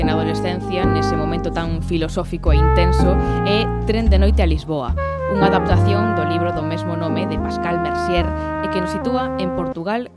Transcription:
X:1
M:4/4
L:1/16
Q:"Swing" 1/4=74
K:Ab
V:1 name="Flugelhorn"
A2 G6 z4 =A2 _A2- | A4 z4 d c B A F4 | E4 F4 E4 C4 |]
V:2 name="Grand piano"
[A,B,CEg]2 z2 [A,B,CEG]2 z8 [F,B,CDg]2- | [F,B,CDg]4 z6 [F,B,DEG]6 | z2 [A,B,CEG]12- [A,B,CEG]2 |]
V:3 name="Upright bass" clef=bass
A,,,4 G,,,4 F,,,4 C,,4 | B,,,4 D,,2 z2 E,,4 G,,4 | A,,4 E,,4 E,,8 |]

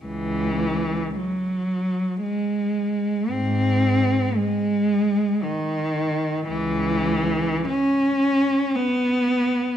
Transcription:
X:1
M:3/4
L:1/8
Q:1/4=56
K:C#m
V:1 name="Cello" clef=bass
[C,,E,]2 F,2 G,2 | [G,,^B,]2 G,2 D,2 | [C,,E,]2 C2 B,2 |]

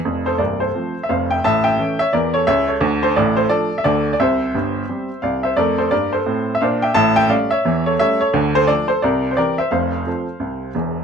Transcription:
X:1
M:4/4
L:1/16
Q:"Swing" 1/4=174
K:F
V:1 name="Upright piano"
z2 [Ac]2 [Bd]2 [Ac]4- [Ac] e [cf]2 [eg]2 | [ea]2 [eg]4 [^ce]2 [Bd]2 [Ac]2 [ce]2 [Ac]2 | z2 [Ac]2 [Ad]2 [Ac]2 [Ad]3 e [Ad]3 d | [ce]12 [df]2 [ce]2 |
[Bd]2 [Ac]2 [Bd]2 [Ac]4- [Ac] e [cf]2 [eg]2 | [ea]2 [eg]2 [df]2 [^ce]4 [Ac]2 [ce]2 [Ac]2 | z2 [Ac]2 [Ad]2 [Ac]2 [Bd]3 c [Bd]2 [ce]2 | [cf]12 z4 |]
V:2 name="Upright piano" clef=bass
[F,,,F,,]4 [C,,,C,,]4 [F,A,C]4 [F,,,F,,]4 | [A,,,A,,]4 [E,A,^C]4 [E,,E,]4 [^C,,^C,]4 | [D,,D,]4 [A,,,A,,]4 [F,A,D]4 [D,,D,]4 | [C,,C,]4 [G,,,G,,]4 [G,CG]4 [C,,C,]4 |
[F,,A,]4 [G,,B,]4 [A,,C]4 [B,,D]4 | [A,,,A,,]4 [G,A,^C]4 [E,,E,]4 [G,A,C]4 | [D,,D,]4 [F,A,D]4 [C,,C,]4 [E,CG]4 | [F,,,F,,]4 [F,CA]4 [C,,C,]4 [E,,,E,,]4 |]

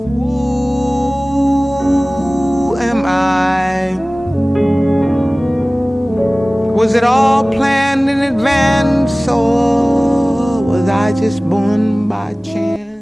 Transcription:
X:1
M:4/4
L:1/16
Q:"Swing" 1/4=56
K:C#phr
V:1 name="Trombone"
B,4 C4 ^E2 C3 z E2 | C4 B,2 A,4 A,3 z ^D2- | ^D2 C4 =C4 ^B,3 z E2 |]
V:2 name="Tine electric piano" clef=bass
[C,,C,^E,A,B,]8 [E,G,B,C]8 | [F,,C,E,A,G]6 [E,F,A,B,]8- [E,F,A,B,]2 | [^D,,C,^D,F,A,]8 [G,,E,F,^B,E]8 |]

